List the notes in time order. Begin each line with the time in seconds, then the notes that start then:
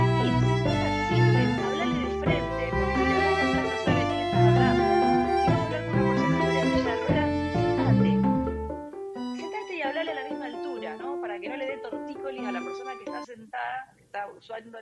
Already playing: B1 E4 G4 E5
0.20 B3
0.30 B1
0.43 G4 E5
0.65 G1 D4 A4 F5
0.73 E5
0.80 F5
1.11 B1 F4 F5
1.35 B3
1.46 D2
1.58 G4 D5
1.81 B3
1.92 D2
2.04 G4
2.26 A1 E4 G4 B4, frame drum
2.50 C5
2.72 C2 G4 C5 B5, frame drum
2.95 C4 D5, frame drum
3.07 E2
3.17 G4 E5
3.41 C4, frame drum
3.53 E2
3.64 A4 E5, frame drum
3.87 G1 D4 F4 D5, frame drum
4.10 E5
4.32 B1 F4, frame drum
4.56 B3 F5 G5, frame drum
4.68 D2
4.78 G4 G5
5.02 B3, frame drum
5.13 D2
5.24 G4 G5, frame drum
5.47 A1 E4 A4, frame drum
5.71 B4
5.93 C2 G4 C5, frame drum
6.17 C4 D5, frame drum
6.28 E2
6.40 G4 E5
6.62 C4, frame drum
6.74 E2 C5
6.85 A4 B4, frame drum
7.08 F1 D4 A4, frame drum
7.54 A1 F4
7.77 C4, frame drum
7.89 C2
8.00 A4
8.23 C4 A5, frame drum
8.35 D2
8.47 A4
8.70 D4
8.93 G4
9.15 B3 B5
9.39 G4
9.60 B5
9.83 D4 A5
10.07 A4 G5
10.30 D4 A5
10.53 F4
10.77 A3
10.99 F4
11.46 D4
11.69 A4
11.92 D4
12.15 G4
12.38 B3 D6
12.61 G4
12.85 D6
13.07 D4 C6